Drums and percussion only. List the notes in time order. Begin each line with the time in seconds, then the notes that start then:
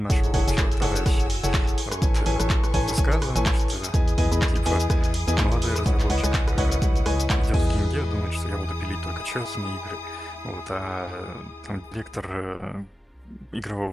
0.10 kick, closed hi-hat, shaker
0.24 closed hi-hat, shaker
0.34 kick, open hi-hat
0.48 closed hi-hat, shaker
0.58 kick, clap, closed hi-hat, shaker
0.72 closed hi-hat, shaker
0.82 open hi-hat
0.96 closed hi-hat, shaker
1.06 kick, cross-stick, closed hi-hat, shaker
1.20 closed hi-hat, shaker
1.30 open hi-hat
1.43 closed hi-hat, shaker
1.54 kick, clap, closed hi-hat, shaker
1.67 closed hi-hat, shaker
1.78 open hi-hat
1.92 cross-stick, closed hi-hat, shaker
2.02 kick, closed hi-hat, shaker
2.15 clap, closed hi-hat, shaker
2.26 open hi-hat
2.40 cross-stick, closed hi-hat, shaker
2.50 kick, clap, closed hi-hat, shaker
2.64 cross-stick, closed hi-hat, shaker
2.74 kick, open hi-hat
2.88 closed hi-hat, shaker
2.98 kick, closed hi-hat, shaker
3.12 closed hi-hat, shaker
3.22 cross-stick, open hi-hat
3.36 closed hi-hat, shaker
3.46 kick, clap, closed hi-hat, shaker
3.60 closed hi-hat, shaker
3.70 open hi-hat
3.84 closed hi-hat, shaker
3.94 kick, closed hi-hat, shaker
4.08 closed hi-hat, shaker
4.18 kick, open hi-hat
4.32 closed hi-hat, shaker
4.42 kick, clap, closed hi-hat, shaker
4.56 closed hi-hat, shaker
4.66 open hi-hat
4.80 closed hi-hat, shaker
4.90 kick, cross-stick, closed hi-hat, shaker
5.04 closed hi-hat, shaker
5.14 open hi-hat
5.28 closed hi-hat, shaker
5.38 kick, clap, closed hi-hat, shaker
5.52 closed hi-hat, shaker
5.62 open hi-hat
5.76 cross-stick, closed hi-hat, shaker
5.86 kick, closed hi-hat, shaker
6.00 clap, closed hi-hat, shaker
6.10 open hi-hat
6.24 cross-stick, closed hi-hat, shaker
6.34 kick, clap, closed hi-hat, shaker
6.48 cross-stick, closed hi-hat, shaker
6.58 kick, open hi-hat
6.72 closed hi-hat, shaker
6.82 kick, closed hi-hat, shaker
6.96 closed hi-hat, shaker
7.06 cross-stick, open hi-hat
7.20 closed hi-hat, shaker
7.30 kick, clap, closed hi-hat, shaker
7.44 closed hi-hat, shaker
7.54 kick, crash